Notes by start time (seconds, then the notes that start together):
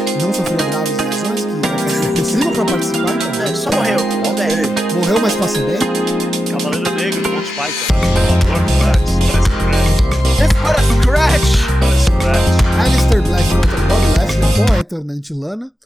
Already playing: G#3 C4 D#4 F4 C5 G5
0.07 C5, closed hi-hat
0.20 closed hi-hat
0.34 closed hi-hat
0.46 muted clean electric guitar stroke, closed hi-hat
0.59 D#4 F4 G#4 A#4, closed hi-hat
0.72 closed hi-hat
0.85 muted clean electric guitar stroke, closed hi-hat
0.99 D#4 F4 G#4, closed hi-hat
1.11 G#4, closed hi-hat
1.25 closed hi-hat
1.37 closed hi-hat
1.63 E3 G3 A#3 C4 E4 G4 A#4, closed hi-hat
1.78 closed hi-hat
1.90 closed hi-hat
2.02 closed hi-hat
2.16 closed hi-hat
2.28 closed hi-hat
2.41 A#5, closed hi-hat
2.55 muted clean electric guitar stroke, closed hi-hat
2.67 C4 E4 G4 G5, closed hi-hat
2.82 closed hi-hat
2.94 F5, muted clean electric guitar stroke, closed hi-hat
3.07 C4 E4 A#4, closed hi-hat
3.20 G4 E5, closed hi-hat
3.33 closed hi-hat
3.46 G#4, closed hi-hat
3.71 G#3 C4 D#4 F4 G#4 C5 G5, closed hi-hat
3.85 closed hi-hat
3.98 A#4, closed hi-hat
4.11 closed hi-hat
4.24 C5, closed hi-hat
4.37 closed hi-hat
4.50 closed hi-hat
4.64 muted clean electric guitar stroke, closed hi-hat
4.76 D#4 F4 G#4 A#4, closed hi-hat
4.89 closed hi-hat
5.03 muted clean electric guitar stroke, closed hi-hat
5.16 D#4 F4 G#4, closed hi-hat
5.29 G#4, closed hi-hat
5.42 closed hi-hat
5.54 G#4, closed hi-hat
5.80 F3 G#3 A#3 C4 D#4 F4 G#4, closed hi-hat
5.95 closed hi-hat
6.07 closed hi-hat
6.20 closed hi-hat
6.33 closed hi-hat
6.46 closed hi-hat
6.59 closed hi-hat
6.73 muted clean electric guitar stroke, closed hi-hat
6.85 C4 F4 G4 G#4, closed hi-hat, reverse cymbal
6.98 closed hi-hat
7.12 muted clean electric guitar stroke, closed hi-hat
7.24 C4 F4 A#4, closed hi-hat
7.90 F1 D#3 F3 G#3 C4 D#4 G4 C5 D#5 F5 C6, kick, closed hi-hat, crash, sub drop
8.03 F3, cross-stick, closed hi-hat
8.15 F3 G#3 C4 D#4 C5 G5, open hi-hat
8.29 F2 C4, closed hi-hat
8.41 D#4, kick, clap, closed hi-hat
8.55 D#3, closed hi-hat
8.68 C2 F3, open hi-hat
8.81 G#3, cross-stick, closed hi-hat
8.94 C4 G#4, kick, closed hi-hat
9.07 F1 D#4, closed hi-hat
9.20 D#3, open hi-hat
9.33 F1 F3 G#3 C4 D#4 G4, closed hi-hat
9.46 G#3 A#4, kick, clap, closed hi-hat
9.59 F1 C4, closed hi-hat
9.72 F3 G#3 C4 D#4 G4 A#4, open hi-hat
9.86 D#3, cross-stick
9.98 C2 E3 G3 A#3 C4 E4 G4 A#4 C5 E5 G5, kick, closed hi-hat
10.11 G3, cross-stick, closed hi-hat
10.24 G3 A#3 C4 E4 G4, open hi-hat
10.38 G1 C4 C5, closed hi-hat
10.51 E4, kick, clap, closed hi-hat
10.64 E3, closed hi-hat
10.77 G1 G3 G4, open hi-hat
10.90 A#3, cross-stick, closed hi-hat
11.03 C4, kick, closed hi-hat
11.16 C2 E4, closed hi-hat
11.28 E3 G3 A#3 C4 E4 G4, open hi-hat
11.42 C2 G3, cross-stick, closed hi-hat
11.54 A#3 A#4, kick, clap, closed hi-hat
11.68 C2 C4, closed hi-hat
11.81 G3 A#3 C4 E4 G4 C#5, open hi-hat
11.94 E3
12.07 F1 D#3 F3 G#3 C4 D#4 G4 C5 F5 D#6, kick, closed hi-hat
12.20 F3, cross-stick, closed hi-hat
12.32 F3 G#3 C4 D#4 C5 G5, open hi-hat
12.46 F2 C4, closed hi-hat
12.59 D#4, kick, clap, closed hi-hat
12.72 D#3, closed hi-hat
12.85 C2 F3, open hi-hat
12.98 G#3, cross-stick, closed hi-hat
13.12 C4 G#4, kick, closed hi-hat
13.25 F1 D#4, closed hi-hat
13.38 D#3, open hi-hat
13.50 F1 F3 G#3 C4 D#4 G4, closed hi-hat
13.63 G#3 A#4, kick, clap, closed hi-hat
13.77 F1 C4, closed hi-hat
13.89 F3 G#3 C4 D#4 G4 A#4, open hi-hat
14.03 D#3, cross-stick
14.15 G#1 D#3 F3 A#3 C4 D#4 F4 C5, kick, closed hi-hat
14.29 F3, cross-stick, closed hi-hat
14.42 F3 G#3 A#3 C4 D#4 G#4, open hi-hat
14.55 G#2 C4 C5, closed hi-hat
14.68 D#4, kick, clap, closed hi-hat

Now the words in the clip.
não sofreu graves lesões, que vai fazer o possível para participar, então vamos só a morreu. luta. Tudo bem. Ok. Morreu, mas passa bem. Cavaleiro Negro do Monty Python, né? O cara tá morto. Ah, dispara Scratch. This but a scratch! Para Scratch. É. Alistair Black contra Bob Lashley com a retornante Lana.